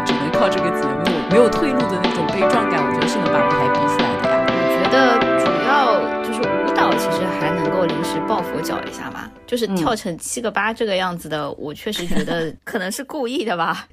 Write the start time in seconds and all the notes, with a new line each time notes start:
Already playing: B3 D4 G4 D5
0.09 snare, closed hi-hat, tambourine
0.21 G1
0.33 F#1 A3 D4 F#4 D5, kick, open hi-hat, tambourine
0.46 F1
0.58 F#1, closed hi-hat
0.82 closed hi-hat
0.94 A1
1.06 snare, closed hi-hat, tambourine
1.31 B1 A3 D4 F#4 D5, kick, closed hi-hat, tambourine
1.55 F#1, kick, closed hi-hat, tambourine
1.80 A1 B5, kick, closed hi-hat, tambourine
2.04 A5, snare, closed hi-hat, tambourine
2.16 F#1
2.29 F1 E5, kick, open hi-hat, tambourine
2.40 F#1 A3 D4 F#4 D5
2.53 G1 B3 D4 G4 D5, kick, closed hi-hat
2.78 closed hi-hat, tambourine
2.90 A1
3.01 snare, closed hi-hat, tambourine
3.26 B1 B3 D4 G4 D5, kick, closed hi-hat, tambourine
3.38 B3 D4 G4 B4
3.51 G1, closed hi-hat, tambourine
3.75 A1, closed hi-hat, tambourine
3.99 snare, closed hi-hat, tambourine
4.12 G1
4.23 C2 C4 E4 G4 E5, kick, open hi-hat, tambourine
4.36 B1
4.48 C2 C4 E4 G4 E5, kick, snare, crash
4.84 C2 C4 E4 G4 E5, kick, snare
5.21 C2 C4 E4 G4 E5, kick, snare
5.45 D2 A3 D4 F#4 D5, kick, snare, crash
6.43 G1 G3 D4 E4 B4, kick, closed hi-hat
6.68 closed hi-hat
6.79 A1 G3 D4 E4 B4
6.92 snare, closed hi-hat
7.16 B1, kick, closed hi-hat
7.40 G1 G3 D4 E4 B4, closed hi-hat
7.65 A1 G3 D4 E4 B4, closed hi-hat
7.89 snare, closed hi-hat
8.02 G1 G3 D4 E4 A4
8.14 F1, closed hi-hat
8.26 F#1
8.38 G1 G3 C4 E4 B4, kick, closed hi-hat
8.63 closed hi-hat
8.75 A1 G3 C4 E4 B4
8.87 snare, closed hi-hat
9.12 B1, kick, closed hi-hat
9.36 G1 G3 C4 E4 B4, kick, closed hi-hat, high tom
9.48 high tom
9.60 A1 G3 C4 E4 B4, closed hi-hat
9.73 mid tom
9.85 F#4 B4, closed hi-hat, mid tom
9.97 G1
10.09 F1 G4 C5, closed hi-hat, floor tom
10.21 F#1, floor tom